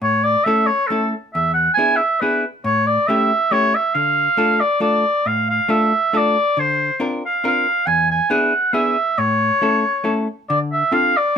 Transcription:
0.02 hollow-body jazz guitar A2, oboe C#5
0.24 oboe D5
0.44 hollow-body jazz guitar A3 C#4 E4 A4, oboe E5
0.66 oboe C#5
0.87 hollow-body jazz guitar A3, oboe A4
0.91 hollow-body jazz guitar C#4 E4 A4
1.35 hollow-body jazz guitar E2, oboe E5
1.54 oboe F#5
1.74 hollow-body jazz guitar B3, oboe G#5
1.78 hollow-body jazz guitar D4 E4 G#4
1.96 oboe E5
2.20 hollow-body jazz guitar B3 D4 E4 G#4, oboe B4
2.64 hollow-body jazz guitar A2, oboe C#5
2.86 oboe D5
3.07 hollow-body jazz guitar A3 C#4 E4 G4, oboe E5
3.51 hollow-body jazz guitar A3 C#4 E4 G4, oboe C#5
3.75 oboe E5
3.94 hollow-body jazz guitar D3, oboe F5
4.37 hollow-body jazz guitar A3 D4 F4 A4
4.60 oboe D5
4.80 hollow-body jazz guitar A3 D4 F4 A4, oboe D5
5.26 hollow-body jazz guitar A2, oboe F5
5.50 oboe F5
5.68 hollow-body jazz guitar A3 D4 F4 A4, oboe E5
6.13 hollow-body jazz guitar A3 D4 F4 A4
6.17 oboe D5
6.57 hollow-body jazz guitar D3, oboe C5
7.00 hollow-body jazz guitar C4 D4 F4 A#4
7.26 oboe F5
7.44 hollow-body jazz guitar C4 D4 F4 A#4, oboe F5
7.87 hollow-body jazz guitar E2, oboe G#5
8.10 oboe G#5
8.30 hollow-body jazz guitar B3 D4 E4 G#4, oboe F#5
8.73 hollow-body jazz guitar B3 D4 E4 G#4, oboe E5
9.18 hollow-body jazz guitar A2, oboe C#5
9.61 hollow-body jazz guitar A3 C#4 E4 A4
10.04 hollow-body jazz guitar A3 C#4 E4 A4
10.48 hollow-body jazz guitar D3, oboe D5
10.73 oboe E5
10.92 hollow-body jazz guitar C4 D4 F4 A4, oboe F5
11.17 oboe D5

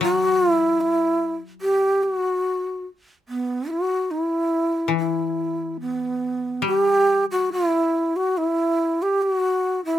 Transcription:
Already playing: koto E3
0.01 koto F#3, shakuhachi F#4
0.51 shakuhachi E4
0.81 shakuhachi E4
1.61 shakuhachi G4
2.03 shakuhachi F#4
3.29 shakuhachi B3
3.71 shakuhachi F#4
4.11 shakuhachi E4
4.88 koto E3
4.98 shakuhachi E4
5.80 shakuhachi B3
6.62 koto G3
6.66 shakuhachi G4
7.31 shakuhachi F#4
7.52 shakuhachi E4
8.16 shakuhachi F#4
8.38 shakuhachi E4
9.02 shakuhachi G4
9.22 shakuhachi F#4
9.85 shakuhachi E4

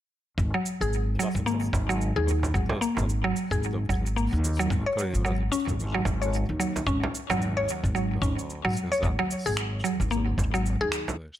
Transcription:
0.38 upright bass G#1, kick, cabasa
0.54 synth pluck F#3
0.66 cabasa
0.81 upright bass G#1, synth pluck G#4, cabasa
0.93 cabasa
1.19 synth pluck F#3, cabasa
1.35 upright bass G#1, kick, cabasa
1.46 synth pluck A#3, cabasa
1.73 upright bass G#1, kick, frame drum, cabasa
1.89 synth pluck F#3, cabasa
2.01 cabasa
2.16 upright bass D#2, synth pluck G#4
2.28 cabasa
2.43 frame drum, cabasa
2.54 upright bass G#1, synth pluck F#3, kick, cabasa
2.69 frame drum
2.81 synth pluck A#3, cabasa
2.97 upright bass G#1, frame drum, cabasa
3.09 cabasa
3.24 synth pluck F#3
3.36 cabasa
3.51 upright bass G#1, synth pluck G#4, kick, cabasa
3.63 cabasa
3.89 upright bass G#1, synth pluck F#3, kick, cabasa
4.06 cabasa
4.16 synth pluck A#3, cabasa
4.33 upright bass D#2
4.44 cabasa
4.59 synth pluck F#3, cabasa
4.70 upright bass G#1, kick, cabasa
4.86 synth pluck C#5
4.99 cabasa
5.13 upright bass G#1, cabasa
5.25 synth pluck F#3, cabasa
5.52 synth pluck C#4, cabasa
5.67 upright bass G#1, kick, cabasa
5.80 cabasa
5.94 synth pluck F#3
6.05 upright bass G#1, kick, frame drum, cabasa
6.22 synth pluck C#5, cabasa
6.33 cabasa
6.49 upright bass D#2
6.60 synth pluck F#3, cabasa
6.76 frame drum, cabasa
6.87 upright bass G#1, synth pluck C#4, kick, cabasa
7.03 frame drum
7.15 cabasa
7.30 upright bass G#1, synth pluck F#3, frame drum, cabasa
7.42 cabasa
7.57 synth pluck C#5
7.69 cabasa
7.84 upright bass G#1, kick, cabasa
7.95 synth pluck F#3, cabasa
8.22 upright bass G#1, synth pluck C#4, kick, cabasa
8.39 cabasa
8.50 cabasa
8.65 upright bass G#2, synth pluck F#3
8.77 cabasa
8.92 synth pluck C#5, cabasa
9.03 upright bass G#1, kick, cabasa
9.19 synth pluck F#3
9.31 cabasa
9.46 upright bass G#1, synth pluck G#4, cabasa
9.57 finger snap, cabasa
9.84 synth pluck F#3, cabasa
10.00 upright bass G#1, kick, cabasa
10.11 synth pluck A#3, cabasa
10.38 upright bass G#1, kick, frame drum, cabasa
10.54 synth pluck F#3, cabasa
10.66 cabasa
10.81 upright bass D#2, synth pluck G#4
10.92 finger snap, cabasa
11.08 frame drum, cabasa

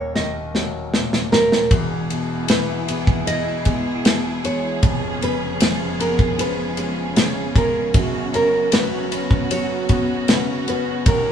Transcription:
Already playing: grand piano D#1 D#2 A#2 D#3 A#3, nylon-string guitar C#5
0.15 grand piano D#3, nylon-string guitar D#5, snare
0.55 grand piano F#3, snare
0.94 grand piano A#2, snare
1.13 snare
1.32 grand piano F#3, nylon-string guitar A#4, snare
1.52 snare
1.71 grand piano E1 E2, steel-string acoustic guitar E3, string section B3 E4 G#4, nylon-string guitar G#4, kick, ride
2.10 grand piano B2, steel-string acoustic guitar B3, ride
2.48 grand piano E3, steel-string acoustic guitar E4, nylon-string guitar B4, snare, ride
2.88 grand piano B3, steel-string acoustic guitar G#4, ride
3.07 kick
3.27 grand piano E3, steel-string acoustic guitar E4, nylon-string guitar D#5, ride
3.65 grand piano G#3, steel-string acoustic guitar B3, kick, ride
4.05 grand piano B2, steel-string acoustic guitar E4, snare, ride
4.44 grand piano G#3, steel-string acoustic guitar B3, nylon-string guitar C#5, ride
4.82 grand piano F1 F2, steel-string acoustic guitar F3, string section F3 G#3 B3 C#4, kick, ride
5.21 grand piano C#3, steel-string acoustic guitar C#4, nylon-string guitar B4, ride
5.60 grand piano F3, steel-string acoustic guitar F4, snare, ride
5.99 grand piano B3, steel-string acoustic guitar G#4, nylon-string guitar A#4, ride
6.19 kick
6.39 grand piano F3, steel-string acoustic guitar F4, nylon-string guitar B4, ride
6.77 grand piano G#3, steel-string acoustic guitar C#4, ride
7.16 grand piano C#3, steel-string acoustic guitar F4, snare, ride
7.55 grand piano G#3, steel-string acoustic guitar C#4, nylon-string guitar A#4, kick, ride
7.94 grand piano F#1 F#2, steel-string acoustic guitar F#3, string section B3 F#4, nylon-string guitar G#4, kick, ride
8.33 grand piano C#3, steel-string acoustic guitar C#4, nylon-string guitar A#4, ride
8.72 grand piano F#3, steel-string acoustic guitar F#4, nylon-string guitar B4, snare, ride
9.11 grand piano C#4, steel-string acoustic guitar B4, ride
9.31 kick
9.51 grand piano F#3, steel-string acoustic guitar F#4, nylon-string guitar C#5, ride
9.89 grand piano B3, steel-string acoustic guitar C#4, kick, ride
10.28 grand piano C#3, steel-string acoustic guitar F#4, nylon-string guitar B4, snare, ride
10.67 grand piano B3, steel-string acoustic guitar C#4, nylon-string guitar B4, ride
11.06 grand piano D#1 D#2, string section A#2 D#4 C#5, steel-string acoustic guitar D#3, nylon-string guitar A#4, kick, ride

